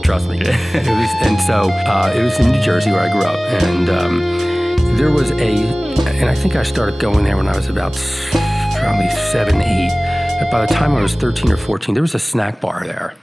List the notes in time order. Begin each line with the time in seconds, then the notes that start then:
0.05 F2 D#4 F4 A4 C5, kick, closed hi-hat
0.44 closed hi-hat
0.84 A5, closed hi-hat
1.23 F#2, snare, closed hi-hat
1.28 G#5
1.63 closed hi-hat
1.69 F5
2.02 closed hi-hat
2.07 D#5
2.41 G#2, kick, closed hi-hat
2.46 D#5
2.81 closed hi-hat
2.87 F5
3.21 closed hi-hat
3.26 D#5
3.60 F2, snare, closed hi-hat
3.65 F4
4.00 closed hi-hat
4.39 closed hi-hat
4.78 A#1 C#4 F4 G#4 C5, kick, closed hi-hat
5.17 closed hi-hat
5.56 closed hi-hat
5.96 C#2, snare, closed hi-hat
6.35 closed hi-hat
6.75 closed hi-hat
7.14 C2, kick, closed hi-hat
7.54 closed hi-hat
7.93 closed hi-hat
8.32 G#1 G#5, snare, closed hi-hat
8.71 closed hi-hat
8.76 F5
9.10 snare, closed hi-hat
9.17 D#5
9.49 F1 D#4 G#4 A4 C5, kick, closed hi-hat
9.55 F5
9.89 closed hi-hat
10.29 closed hi-hat
10.68 A1, snare, closed hi-hat
11.08 closed hi-hat
11.47 kick, closed hi-hat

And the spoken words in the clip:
Trust me. it was, and so uh, it was in New Jersey where I grew up, and um, there was a, and I think I started going there when I was about probably seven, eight. But by the time I was 13 or 14, there was a snack bar there.